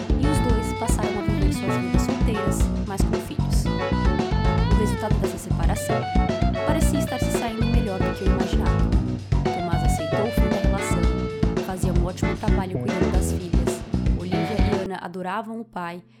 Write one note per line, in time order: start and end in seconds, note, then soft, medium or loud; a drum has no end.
0.09 0.20 D2 medium
0.09 kick medium
0.23 0.34 G#1 medium
0.23 0.40 C#4 medium
0.23 0.40 F#4 medium
0.23 0.40 A4 medium
0.23 0.85 A4 loud
0.23 0.40 C#5 loud
0.23 kick loud
0.23 snare soft
0.23 closed hi-hat medium
0.36 0.47 A1 medium
0.36 kick medium
0.36 closed hi-hat soft
0.49 0.71 B1 loud
0.49 kick loud
0.49 closed hi-hat loud
0.63 snare soft
0.63 closed hi-hat soft
0.76 closed hi-hat medium
0.85 1.00 A1 medium
0.85 0.90 B4 medium
0.85 kick loud
0.90 snare soft
0.90 closed hi-hat soft
1.03 1.20 F#4 loud
1.03 snare loud
1.15 muted slap bass stroke medium
1.15 closed hi-hat soft
1.20 1.38 E4 medium
1.28 1.49 F#1 medium
1.28 closed hi-hat medium
1.38 1.55 D4 medium
1.42 kick medium
1.42 closed hi-hat soft
1.54 2.30 B3 medium
1.54 muted slap bass stroke soft
1.54 closed hi-hat medium
1.67 1.78 B2 medium
1.67 1.76 C#4 loud
1.67 1.76 F#4 loud
1.67 1.76 A4 loud
1.67 1.76 C#5 loud
1.67 snare soft
1.82 open hi-hat medium
1.94 2.05 B1 loud
1.94 2.03 C#4 medium
1.94 2.03 F#4 medium
1.94 2.02 A4 medium
1.94 2.03 C#5 medium
1.94 kick medium
1.94 closed hi-hat soft
2.07 muted slap bass stroke soft
2.07 snare loud
2.21 2.31 B1 medium
2.21 kick medium
2.21 closed hi-hat soft
2.34 2.51 C#4 loud
2.34 2.51 F#4 loud
2.34 2.51 A4 loud
2.34 2.51 C#5 loud
2.34 snare soft
2.34 closed hi-hat medium
2.47 2.60 A1 medium
2.47 closed hi-hat soft
2.60 2.81 B1 loud
2.60 kick loud
2.60 closed hi-hat loud
2.74 snare soft
2.74 closed hi-hat soft
2.86 closed hi-hat medium
3.00 3.10 A1 medium
3.00 kick loud
3.00 snare soft
3.00 closed hi-hat soft
3.13 snare loud
3.25 muted slap bass stroke soft
3.25 closed hi-hat soft
3.38 3.60 F#1 medium
3.38 closed hi-hat medium
3.53 kick loud
3.53 closed hi-hat soft
3.65 3.76 A1 loud
3.65 3.92 B4 loud
3.65 closed hi-hat medium
3.79 3.87 C#4 loud
3.79 3.87 F#4 loud
3.79 3.87 A4 loud
3.79 3.87 C#5 loud
3.79 snare soft
3.91 4.02 B1 medium
3.91 4.06 B4 medium
3.91 open hi-hat medium
4.04 4.16 D2 medium
4.04 4.13 C#4 medium
4.04 4.14 F#4 medium
4.04 4.13 A4 medium
4.04 4.19 A4 medium
4.04 4.13 C#5 medium
4.04 kick loud
4.04 closed hi-hat soft
4.19 4.32 F#4 medium
4.19 snare loud
4.31 4.42 F#1 medium
4.31 4.58 A4 medium
4.31 kick medium
4.44 4.58 G#1 medium
4.44 4.62 C#4 medium
4.44 4.61 F#4 medium
4.44 4.61 A4 medium
4.44 4.62 C#5 loud
4.44 kick loud
4.44 snare soft
4.44 closed hi-hat medium
4.58 4.69 A1 medium
4.58 5.07 B4 medium
4.58 kick medium
4.58 closed hi-hat soft
4.71 4.92 B1 loud
4.71 kick loud
4.71 closed hi-hat loud
4.85 snare soft
4.85 closed hi-hat soft
4.97 closed hi-hat medium
5.10 5.21 F#1 medium
5.10 kick loud
5.10 snare soft
5.10 closed hi-hat soft
5.24 snare loud
5.37 muted slap bass stroke soft
5.37 closed hi-hat soft
5.50 5.71 F#1 medium
5.50 closed hi-hat medium
5.63 kick medium
5.63 closed hi-hat soft
5.76 5.89 D5 medium
5.76 muted slap bass stroke soft
5.76 closed hi-hat medium
5.89 6.00 B2 medium
5.89 5.98 C#4 loud
5.89 5.98 F#4 loud
5.89 5.98 A4 loud
5.89 5.98 C#5 loud
5.89 5.94 F5 loud
5.89 snare soft
5.89 closed hi-hat soft
6.02 6.29 F#5 medium
6.02 open hi-hat medium
6.15 6.26 B1 medium
6.15 6.25 C#4 medium
6.15 6.25 F#4 medium
6.15 6.25 A4 medium
6.15 6.25 C#5 medium
6.15 kick loud
6.15 closed hi-hat soft
6.29 6.41 E5 loud
6.29 muted slap bass stroke soft
6.29 snare medium
6.41 6.53 B1 medium
6.41 6.47 F5 loud
6.41 kick medium
6.41 closed hi-hat soft
6.55 6.72 C#4 loud
6.55 6.72 F#4 medium
6.55 6.72 A4 medium
6.55 6.72 C#5 loud
6.55 6.81 E5 loud
6.55 snare soft
6.55 closed hi-hat medium
6.68 6.79 A1 medium
6.68 closed hi-hat soft
6.81 7.03 B1 loud
6.81 6.87 D5 medium
6.81 kick loud
6.81 closed hi-hat medium
6.95 7.00 E5 loud
6.95 snare soft
6.95 closed hi-hat soft
7.07 7.35 D5 loud
7.07 closed hi-hat medium
7.21 7.32 A1 medium
7.21 snare soft
7.21 closed hi-hat soft
7.34 7.48 B4 medium
7.34 snare loud
7.47 7.61 A4 medium
7.47 muted slap bass stroke medium
7.47 closed hi-hat soft
7.60 7.82 F#1 medium
7.60 8.93 B4 medium
7.60 closed hi-hat medium
7.74 kick loud
7.74 closed hi-hat soft
7.87 closed hi-hat medium
8.00 8.11 A1 loud
8.00 8.09 C#4 loud
8.00 8.09 F#4 loud
8.00 8.09 A4 loud
8.00 8.09 C#5 loud
8.00 snare soft
8.00 closed hi-hat soft
8.14 open hi-hat medium
8.26 8.37 B1 medium
8.26 8.35 C#4 medium
8.26 8.34 F#4 medium
8.26 8.35 A4 medium
8.26 8.35 C#5 medium
8.26 kick medium
8.26 closed hi-hat soft
8.40 snare loud
8.53 8.63 D2 medium
8.53 kick medium
8.53 closed hi-hat soft
8.65 8.76 G#1 medium
8.65 8.82 C#4 medium
8.65 8.82 F#4 loud
8.65 8.82 A4 medium
8.65 8.82 C#5 loud
8.65 kick loud
8.65 snare soft
8.65 closed hi-hat medium
8.79 8.90 A1 medium
8.79 kick medium
8.79 closed hi-hat soft
8.92 9.13 B1 loud
8.92 kick loud
8.92 closed hi-hat medium
9.06 snare soft
9.06 closed hi-hat soft
9.19 closed hi-hat medium
9.32 9.43 F#1 medium
9.32 kick loud
9.32 snare soft
9.32 closed hi-hat medium
9.46 9.59 F#5 loud
9.46 snare loud
9.58 9.65 F5 medium
9.58 muted slap bass stroke soft
9.58 closed hi-hat soft
9.71 9.93 F#1 medium
9.71 9.99 F#5 loud
9.71 closed hi-hat medium
9.84 kick medium
9.84 closed hi-hat soft
9.98 10.25 E5 medium
9.98 muted slap bass stroke medium
9.98 closed hi-hat medium
10.11 10.22 B2 loud
10.11 10.20 C#4 loud
10.11 10.19 F#4 loud
10.11 10.20 A4 loud
10.11 10.20 C#5 loud
10.11 snare soft
10.11 closed hi-hat soft
10.24 10.79 D5 medium
10.24 open hi-hat medium
10.37 10.48 B1 medium
10.37 10.46 A3 medium
10.37 10.46 D4 medium
10.37 10.46 F#4 medium
10.37 10.46 A4 medium
10.37 kick loud
10.37 closed hi-hat soft
10.51 muted slap bass stroke soft
10.51 snare loud
10.64 10.74 B1 medium
10.64 kick loud
10.64 closed hi-hat soft
10.77 10.94 A3 loud
10.77 10.94 D4 loud
10.77 10.94 F#4 medium
10.77 10.94 A4 loud
10.77 11.52 A4 medium
10.77 snare soft
10.77 closed hi-hat medium
10.90 11.03 A1 medium
10.90 closed hi-hat soft
11.03 11.24 B1 loud
11.03 kick loud
11.03 closed hi-hat loud
11.17 snare soft
11.30 closed hi-hat medium
11.43 11.53 A1 medium
11.43 kick loud
11.43 snare soft
11.43 closed hi-hat medium
11.57 snare loud
11.69 muted slap bass stroke soft
11.69 closed hi-hat soft
11.82 12.04 F#1 loud
11.82 closed hi-hat medium
11.95 kick loud
11.95 closed hi-hat soft
12.09 closed hi-hat medium
12.22 12.33 A1 loud
12.22 12.30 A3 loud
12.22 12.30 D4 loud
12.22 12.30 F#4 loud
12.22 12.30 A4 loud
12.22 snare soft
12.22 closed hi-hat soft
12.35 open hi-hat medium
12.48 12.58 B1 medium
12.48 12.56 A3 medium
12.48 12.56 D4 medium
12.48 12.57 F#4 medium
12.48 12.56 A4 medium
12.48 kick loud
12.48 closed hi-hat soft
12.74 12.85 B2 loud
12.87 13.10 A3 loud
12.87 13.10 D4 loud
12.87 13.10 F#4 medium
12.87 13.10 A4 loud
12.87 snare loud
13.01 13.11 D2 medium
13.01 snare medium
13.14 13.35 E2 loud
13.14 kick loud
13.14 closed hi-hat medium
13.27 snare soft
13.27 closed hi-hat soft
13.40 closed hi-hat medium
13.53 13.64 B1 medium
13.53 kick loud
13.53 snare soft
13.53 closed hi-hat medium
13.67 snare loud
13.80 muted slap bass stroke medium
13.80 closed hi-hat soft
13.93 14.14 B1 medium
13.93 closed hi-hat medium
14.06 kick loud
14.06 closed hi-hat soft
14.20 muted slap bass stroke medium
14.20 closed hi-hat medium
14.32 14.43 E3 loud
14.32 14.52 G4 medium
14.32 14.51 D5 medium
14.32 14.51 F#5 medium
14.32 snare soft
14.32 closed hi-hat soft
14.46 open hi-hat medium
14.58 14.69 F#2 loud
14.58 14.74 G4 medium
14.58 14.73 D5 medium
14.58 14.73 F#5 medium
14.58 kick medium
14.58 closed hi-hat soft
14.72 muted slap bass stroke soft
14.72 snare loud